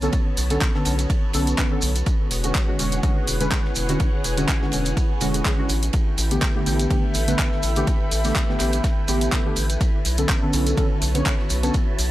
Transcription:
Already playing: B3 F#4 B4 C#5 A5
0.01 D3 B3 C#4 A4, closed hi-hat, maracas
0.13 kick, closed hi-hat, ride, maracas
0.37 B1, open hi-hat, ride, maracas
0.50 D3 B3 C#4 A4, closed hi-hat, ride, maracas
0.61 kick, snare, clap, closed hi-hat, ride, maracas
0.74 D3 B3 C#4 A4, snare
0.85 B1 D3 B3 C#4 A4, open hi-hat, ride, maracas
0.99 closed hi-hat, ride, maracas
1.10 kick, closed hi-hat, ride, maracas
1.33 B1 D3 B3 C#4 A4, open hi-hat, ride, maracas
1.47 closed hi-hat, maracas
1.57 D3 B3 C#4 B4, kick, snare, clap, closed hi-hat, ride, maracas
1.71 D3 B3 C#4 A4
1.82 B1, open hi-hat, ride, maracas
1.95 closed hi-hat, maracas
2.06 E4 G#4 C#5 F#5, kick, closed hi-hat, ride, maracas
2.18 B4
2.31 E1, open hi-hat, ride, maracas
2.43 D3 G#3 C#4 F#4, closed hi-hat, maracas
2.54 kick, snare, clap, closed hi-hat, ride, maracas
2.68 D3 G#3 C#4 F#4
2.79 E1 D3 G#3 C#4 F#4, open hi-hat, ride, maracas
2.92 G#5, closed hi-hat, maracas
3.03 D3 G#3 C#4 F#4, kick, closed hi-hat, ride, maracas
3.27 E1, open hi-hat, ride, maracas
3.40 D3 G#3 C#4 B4, closed hi-hat, maracas
3.51 kick, snare, clap, closed hi-hat, ride, maracas
3.65 snare
3.75 E1, open hi-hat, ride, maracas
3.89 D3 G#3 C#4 F#4, closed hi-hat, maracas
4.00 kick, closed hi-hat, ride, maracas
4.24 E1, open hi-hat, ride, maracas
4.37 D3 G#3 C#4 F#4, closed hi-hat, ride, maracas
4.48 kick, snare, clap, closed hi-hat, ride, maracas
4.61 D3 G#3 C#4 F#4, snare
4.72 E1 D3 G#3 C#4 F#4, open hi-hat, ride, maracas
4.85 closed hi-hat, ride, maracas
4.97 kick, closed hi-hat, ride, maracas
5.21 E1 D3 G#3 C#4 F#4, open hi-hat, ride, maracas
5.34 closed hi-hat, maracas
5.45 D3 G#3 C#4 G#4, kick, snare, clap, closed hi-hat, ride, maracas
5.58 D3 G#3 C#4 F#4
5.69 A1 E4 A4 B4 G5, open hi-hat, ride, maracas
5.83 closed hi-hat, maracas
5.89 E5, ride
5.94 kick, closed hi-hat, maracas
6.18 A1, open hi-hat, ride, maracas
6.23 B5
6.31 D3 A3 B3 G4, closed hi-hat, maracas
6.42 kick, snare, clap, closed hi-hat, ride, maracas
6.55 D3 A3 B3 G4
6.66 A1 D3 A3 B3 G4, open hi-hat, ride, maracas
6.79 closed hi-hat, maracas
6.90 D3 A3 B3 G4, kick, closed hi-hat, ride, maracas
7.14 A1, open hi-hat, ride, maracas
7.27 D3 A3 B3 B4, closed hi-hat, maracas
7.38 kick, snare, clap, closed hi-hat, ride, maracas
7.52 snare
7.63 A1, open hi-hat, ride, maracas
7.76 D3 A3 B3 G4, closed hi-hat, maracas
7.87 kick, closed hi-hat, ride, maracas
8.11 A1, open hi-hat, ride, maracas
8.24 D3 A3 B3 G4, open hi-hat, ride, maracas
8.35 kick, snare, clap, closed hi-hat, ride, maracas
8.48 D3 A3 B3 G4, snare
8.60 A1 D3 A3 B3 G4, clap, open hi-hat, ride, maracas
8.72 closed hi-hat, ride, maracas
8.84 kick, snare, closed hi-hat, ride, maracas
9.08 A1 D3 A3 B3 G4, open hi-hat, ride, maracas
9.21 closed hi-hat, maracas
9.32 D3 A3 B3 A4, kick, snare, clap, closed hi-hat, ride, maracas
9.45 D3 A3 B3 G4
9.56 A1, open hi-hat, ride, maracas
9.70 closed hi-hat, maracas
9.81 B3 C#5 A5, kick, closed hi-hat, ride, maracas
9.94 F#4
10.05 B1, open hi-hat, ride, maracas
10.18 D3 B3 C#4 A4, closed hi-hat, maracas
10.29 kick, snare, clap, closed hi-hat, ride, maracas
10.42 D3 B3 C#4 A4
10.53 B1 D3 B3 C#4 A4, open hi-hat, ride, maracas
10.66 closed hi-hat, maracas
10.77 D3 B3 C#4 A4, kick, closed hi-hat, ride, maracas
11.02 B1, open hi-hat, ride, maracas
11.14 D3 B3 C#4 C#5, closed hi-hat, maracas
11.25 kick, snare, clap, closed hi-hat, ride, maracas
11.39 snare
11.50 B1, open hi-hat, ride, maracas
11.63 D3 B3 C#4 A4, closed hi-hat, maracas
11.74 kick, closed hi-hat, ride, maracas
11.98 B1, open hi-hat, ride, maracas

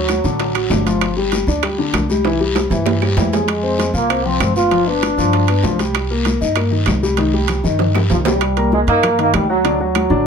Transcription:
Already playing: D2 F#3 F#4
0.09 high bongo, high conga, high timbale, short guiro, claves
0.24 A1 D3 D4, high bongo, high conga, short guiro
0.40 high bongo, high conga, high timbale, long guiro
0.55 F#3 F#4, high bongo, high conga, high timbale, claves
0.70 G1 D3 D4, high bongo, low bongo, high conga, low timbale, short guiro
0.86 F3 F4, high bongo, high conga, high timbale, short guiro
1.01 high bongo, high conga, high timbale, long guiro, claves
1.17 G3 G4, high bongo, high conga
1.32 high bongo, high conga, high timbale, short guiro
1.47 D2 D4 D5, high bongo, short guiro
1.63 G3 G4, high bongo, high conga, high timbale, long guiro, claves
1.78 D3 D4, high bongo, high conga
1.93 C2, high bongo, low bongo, high conga, high timbale, short guiro, claves
2.09 G3 G4, high conga, short guiro
2.25 E3 E4, high bongo, high conga, high timbale, long guiro
2.40 G3 G4
2.55 high bongo, high conga, high timbale, short guiro, claves
2.70 G2 E3 E4, high bongo, low timbale, short guiro
2.86 high bongo, high conga, low timbale, long guiro
3.01 G3 G4, high bongo, high conga, low timbale, claves
3.17 F2 E3 G3 E4, high bongo, low bongo, high conga, low timbale, short guiro
3.32 G#3 G#4, high bongo, high conga, low timbale, short guiro
3.48 high bongo, high conga, high timbale, long guiro, claves
3.63 C4 C5, high bongo, high conga
3.79 high bongo, high conga, high timbale, short guiro
3.94 C2 A#3 F4 F5, high bongo, high conga, short guiro
4.09 C4 C5, high bongo, high conga, high timbale, long guiro, claves
4.25 F3 C4 F4, high bongo, high conga
4.40 G1, high bongo, low bongo, high conga, high timbale, short guiro, claves
4.56 B3 F4 B4, high conga, short guiro
4.71 F3 F4, high bongo, high conga, high timbale, long guiro
4.87 B3 D4 B4, high conga
5.03 high bongo, high conga, high timbale, short guiro, claves
5.17 G2 F3 F4, high bongo, high conga, short guiro
5.33 high bongo, high conga, high timbale, long guiro
5.48 B3 B4, high bongo, high conga, high timbale, claves
5.63 C2 F3 F4, high bongo, low bongo, high conga, low timbale, short guiro
5.79 G3 G4, high bongo, high conga, high timbale, short guiro
5.95 high bongo, high conga, high timbale, long guiro, claves
6.10 A#3 A#4, high bongo, high conga
6.25 high bongo, high conga, high timbale, short guiro
6.41 G2 D#4 D#5, high bongo, high conga, short guiro
6.56 A#3 A#4, high bongo, high conga, high timbale, long guiro, claves
6.71 D#3 D#4, high bongo, high conga
6.86 C2, high bongo, low bongo, high conga, high timbale, low timbale, short guiro, claves
7.03 G3 G4, high conga, short guiro
7.17 D#3 D#4, high bongo, high conga, high timbale, long guiro
7.34 G3 G4, high conga
7.48 high bongo, low conga, high timbale, short guiro, claves
7.64 G2 D#3 D#4, low conga, short guiro
7.79 low bongo, low conga, high timbale, long guiro
7.95 G3 G4, low bongo, low conga, high timbale, claves
8.10 C2 D#3 F3 D#4, low conga, low timbale, short guiro
8.25 G3 G4, low bongo, low conga, low timbale, short guiro
8.41 high bongo, high conga, high timbale, claves
8.57 A#3 A#4 A#5, high bongo, high conga, high timbale
8.72 G#3, high bongo, high conga
8.87 G2 A#3 D#4 D#5 D#6, high bongo, high conga, high timbale
9.03 A#3 A#4 A#5, high bongo, high conga, low conga, high timbale, claves
9.18 D#3 A#3 D#4 D#5, high conga, high timbale
9.33 D2 G3, high bongo, low bongo, high conga, high timbale, low timbale, claves
9.49 F#3 F#4 F#5, high bongo
9.64 D3 D4 D5, high bongo, high conga, high timbale
9.80 F#3 F#4 F#5, high bongo, high conga
9.95 high bongo, high conga, high timbale, claves
10.10 A1 D3 D4 D5, high bongo, high conga

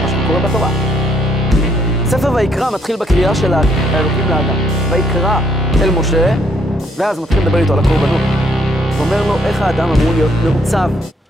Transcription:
Already playing: C1 C2
0.47 open hi-hat
1.51 A#1 A#2, kick, snare, open hi-hat
2.04 C1 C2
2.57 open hi-hat
3.10 G1 G2, kick
3.63 C1 C2, kick, open hi-hat
4.69 open hi-hat
5.73 A#1 A#2, kick, snare, open hi-hat
6.03 snare
6.26 C1 C2
6.80 open hi-hat
7.31 G1 G2, kick
7.83 C1 C2, kick, open hi-hat
8.91 open hi-hat
9.94 A#1 A#2, kick, open hi-hat
9.98 snare
10.26 snare
10.47 C1 C2
11.01 open hi-hat

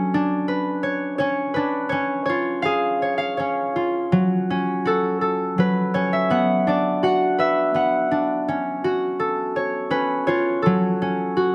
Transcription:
Already playing: C#4 F#4 A4 B4
0.14 D4
0.48 B4
0.83 C#5
1.18 C#4 C#5
1.54 D4 B4
1.89 C#4 C#5
2.26 F4 C#5
2.62 G#4 F5
3.02 C#5
3.18 F5
3.37 C#4 C#5
3.76 F4
4.12 F#3
4.50 C#4
4.85 F#4 A4
5.21 A4
5.58 F#3 B4
5.94 C#4 C#5
6.13 E5
6.30 B3 F#5
6.67 D4 D5
7.03 F#4 F#5
7.38 B4 E5
7.74 B3 F#5
8.11 D4
8.48 C#4
8.84 F#4
9.20 A4
9.56 C#5
9.90 C#4 B4
10.27 F4 C#5
10.62 F#3 A4
11.02 C#4
11.37 F#4

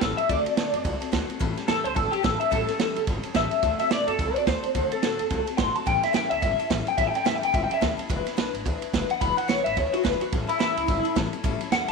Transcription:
0.00 A1 A2 E3 G3 C#4 E4 A4, kick, snare, ride
0.17 G3 C#4 E4 A4 E5, ride
0.29 D2 D3 A3 C4 F#4 A4 D5, kick, ride
0.45 C4 F#4 A4, muted upright bass stroke, ride
0.57 A2 D3 A3 C4 F#4 A4, snare, ride
0.73 F#2 C4 F#4 A4, ride
0.84 C2 A3 C4 F#4 A4, kick, ride
1.00 C4 F#4 A4, muted upright bass stroke, ride
1.12 D2 D3 A3 C4 F#4 A4, kick, snare, ride
1.28 C4 F#4 A4, muted upright bass stroke, ride
1.39 A1 A2 E3 G3 C#4 G4 A4, kick, ride
1.56 G3 C#4 G4 A4, muted upright bass stroke, snare, ride
1.68 E2 A2 E3 G3 C#4 G4 A4, snare, ride
1.84 C#2 G3 C#4 G4 A4 C5, ride
1.95 G1 G3 C#4 G4 A4, kick, ride
2.11 G3 C#4 G4 A4, ride
2.23 A1 A2 E3 G3 C#4 G4 A4, kick, snare, ride
2.40 G3 C#4 G4 A4 E5, ride
2.51 A1 A2 E3 G3 C#4 G4 A4, kick, ride
2.67 G3 C#4 G4 A4, muted upright bass stroke, snare, ride
2.79 E2 A2 E3 G3 C#4 G4 A4, snare, ride
2.96 C#2 G3 C#4 G4 A4, ride
3.07 G1 G3 C#4 G4 A4, kick, ride
3.23 G3 C#4 G4 A4, muted upright bass stroke, ride
3.34 A1 A2 E3 G3 C#4 G4 A4 E5, kick, snare, ride
3.51 G3 C#4 G4 A4, muted upright bass stroke, ride
3.62 D2 D3 A3 C4 F#4 A4, kick, ride
3.79 C4 F#4 A4 E5, muted upright bass stroke, ride
3.91 A2 D3 A3 C4 F#4 A4 D5, snare, ride
4.07 F#2 C4 F#4 A4, ride
4.19 C2 A3 C4 F#4 A4, kick, ride
4.35 F#4 A4 D5, muted upright bass stroke, ride
4.39 C4
4.47 D2 D3 A3 C4 F#4 A4 C5, kick, snare, ride
4.63 C4 F#4 A4, muted upright bass stroke, ride
4.75 D2 D3 A3 C4 F#4 A4, kick, ride
4.91 C4 F#4 A4, muted upright bass stroke, ride
5.02 A2 D3 A3 C4 F#4 A4, snare, ride
5.19 F#2 C4 F#4 A4, ride
5.30 C2 A3 C4 F#4 A4, kick, ride
5.47 C4 F#4 A4, muted upright bass stroke, ride
5.58 G1 D3 A3 C4 F#4 A4 C6, kick, snare, ride
5.75 C4 F#4 A4 A5, muted upright bass stroke, ride
5.86 A1 A2 E3 G3 C#4 E4 A4 G5, kick, ride
6.03 G3 C#4 E4 A4 E5, snare, ride
6.13 E2 A2 E3 G3 C#4 E4 A4 G5, snare, ride
6.30 C#2 G3 C#4 E4 A4 E5, ride
6.41 G1 G3 C#4 E4 A4 E5, kick, ride
6.58 G3 C#4 E4 A4, ride
6.70 A1 A2 E3 G3 C#4 E4 A4, kick, snare, ride
6.86 G3 C#4 E4 A4 G5, muted upright bass stroke, ride
6.97 A1 A2 E3 G3 C#4 E4 A4 E5, kick, ride
7.07 G5
7.13 G3 C#4 E4 A4 G5, muted upright bass stroke, ride
7.24 E2 A2 E3 G3 C#4 E4 A4 E5, snare, ride
7.35 G5
7.41 C#2 G3 C#4 E4 A4 G5, ride
7.52 G1 G3 C#4 E4 A4 E5, kick, ride
7.64 G5
7.70 G3 C#4 E4 A4 E5, muted upright bass stroke, ride
7.81 D2 A2 E3 G3 C#4 E4 A4, kick, snare, ride
7.97 G3 C#4 E4 A4, muted upright bass stroke, ride
8.09 E1 E3 G#3 D4 E4 B4, kick, ride
8.25 D4 E4 B4, muted upright bass stroke, snare, ride
8.37 B1 E3 G#3 D4 E4 B4, snare, ride
8.53 G#1 D4 E4 B4, ride
8.65 D2 G#3 D4 E4 B4, kick, ride
8.82 D4 E4 B4, muted upright bass stroke, ride
8.93 E1 E3 G#3 D4 E4 B4, kick, snare, ride
9.09 D4 E4 B4 F#5, muted upright bass stroke, ride
9.20 E1 E3 G#3 D4 E4 B4 B5, kick, ride
9.37 D4 E4 B4 F#5, ride
9.48 B1 E3 G#3 D4 E4 B4 C#5, snare, ride
9.64 G#1 D4 E4 B4 E5, ride
9.75 D2 G#3 D4 E4 B4 C#5, kick, ride
9.92 D4 E4 F#4 B4, muted upright bass stroke, ride
10.03 E1 E3 G#3 D4 E4 B4, kick, snare, ride
10.20 D4 E4 F#4 B4, muted upright bass stroke, ride
10.32 A1 A2 E3 G3 C#4 E4 A4, kick, ride
10.47 G3 C#4 E4 A4, ride
10.59 E2 A2 E3 G3 C#4 E4 A4, snare, ride
10.75 C#2 G3 C#4 E4 A4, ride
10.87 G1 G3 C#4 E4 A4, kick, ride
11.03 G3 C#4 E4 A4, ride
11.15 A1 A2 E3 G3 C#4 E4 A4, kick, snare, ride
11.33 G3 C#4 E4 A4, ride
11.44 A1 A2 E3 G3 C#4 E4 A4, kick, ride
11.60 G3 C#4 E4 A4, muted upright bass stroke, ride
11.70 E2 A2 E3 G3 C#4 E4 A4 F#5, snare, ride
11.88 C#2 A4, ride

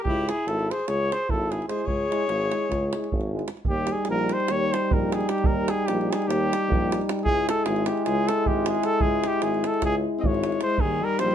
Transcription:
0.03 C#2 G4, davul low
0.07 E4
0.29 E4 G#4, davul high
0.46 G#1 E4 A4, davul high
0.59 davul high
0.71 G#4 C5, davul high
0.79 davul high
0.88 C#2 G#4 C#5, davul high
1.11 G#4 C5, davul high
1.29 G#1 E4 A4, davul low
1.51 E4 G#4, davul high
1.62 davul high
1.68 G#3 E4 G#4 C5, davul high
1.79 davul high
1.83 C#2 G#4 C#5
1.87 davul low
2.08 G#3 E4
2.12 davul high
2.20 davul high
2.28 G#1, davul high
2.41 davul high
2.50 G#3 E4, davul high
2.70 C#2, davul high, davul low
2.93 G#3 E4, davul high
3.04 davul high
3.12 G#1, davul low
3.21 davul high
3.31 G#3 E4
3.39 davul high
3.48 davul high
3.57 davul high
3.65 D#2 G3 D#4 G4, davul low
3.87 davul high
3.92 G#4
4.05 davul high
4.09 A#1 A#4
4.19 davul high
4.29 C5, davul high
4.40 davul high
4.48 D#2 C#5, davul high
4.73 C5, davul high
4.91 A#1 A#4, davul low
5.12 G#4, davul high
5.21 davul high
5.29 G4, davul high
5.38 davul high
5.44 D#2 A#4, davul low
5.68 G#4, davul high
5.87 A#1 G4, davul high
6.01 davul high
6.11 G#4, davul high
6.22 davul high
6.28 D#2 G4, davul high
6.53 davul high
6.68 A#1, davul low
6.92 davul high
7.01 davul high
7.09 davul high
7.19 davul high
7.23 C#2 G#3 E4 G#4, davul low
7.49 A4, davul high
7.65 G#1 G#4, davul high
7.76 davul high
7.86 G4, davul high
7.97 davul high
8.05 C#2 G#4, davul high
8.28 A4, davul high
8.46 G#1 G4, davul low
8.66 G#4, davul high
8.75 davul high
8.83 A4, davul high
8.93 davul high
9.00 C#2 G#4, davul low
9.24 G4, davul high
9.33 davul high
9.42 G#1 G#4, davul high
9.54 davul high
9.64 A4, davul high
9.74 davul high
9.82 C#2 G#4, davul high, davul low
9.92 davul high
10.18 C4 D#5
10.24 G#1 G#3 C#5, davul low
10.35 davul high
10.44 davul high
10.52 davul high
10.61 G#3 C5, davul high
10.70 davul high
10.78 D#2 D#3 G3 D#4 G#4, davul low
11.01 G3 A#4
11.19 A#1 G3 C5, davul high
11.31 davul high

